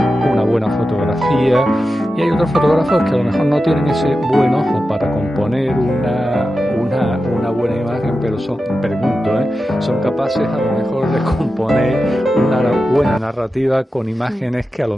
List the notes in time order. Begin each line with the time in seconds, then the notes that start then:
0.00 B1 B2 G4 G5
0.21 G4 D5 G5
0.33 G3 B3 D4
0.66 B1 B2
0.99 E2 G#3
1.21 B4 G#5 B5
1.32 G#3 B3 D4
1.55 C#5 A5 C#6
1.66 A2 C#4
1.99 G3 A3 E4
2.21 B4 B5
2.32 D2 F#3
2.55 D5 A5 D6
2.66 F#3 C4 D4
2.88 E5 E6
3.00 G2 B3
3.34 D3 B3 D4 D5
3.55 E4 B4 E5
3.67 E2 G#3
3.89 G#4 E5 G#5
4.00 E3 B3 D4
4.23 A5
4.33 A2 C#4 F#4 F#5
4.56 G4 G5
4.67 E3 G3 C#4 A4 A5
4.90 E5
5.00 D2 D4 B4 D5
5.35 D3 G3 B3
5.68 D2 F#3
5.89 A4 C5
6.01 D3 F#3 A3
6.24 D#5
6.33 G1 G2 C5 E5
6.57 B4 D5
6.68 D3 G3 B3
6.91 A4 C5
7.01 F#1 F#2
7.24 G4 B4
7.36 F#3 A3 D4 F#4 A4
7.59 B4 D5
7.68 G1 G2
7.90 G4 B4
8.02 D1 D2
8.36 B3 D4 G4
8.59 B4 D5
8.70 G1 G2
8.91 E5
9.03 A1 A2 D5 F#5
9.25 C5 E5
9.36 A3 C4 E4
9.59 B4 D5
9.69 G#1 G#2
9.91 A4 C5
10.03 B3 E4 G#4 B4
10.25 C5 E5
10.35 A1 A2
10.58 A4 C5
10.70 G3 A3 E4
11.03 E1 E2
11.37 G3 A3 E4
11.69 D2 D3 C5 E5
11.93 B4 D5
12.03 F#3 A3 C4
12.11 G4 B4
12.25 A4 C5
12.37 A1 A2
12.60 G4 B4
12.72 F#3 A3 D4 F#4 A4
12.95 D5
13.04 G1 G2 D5 A5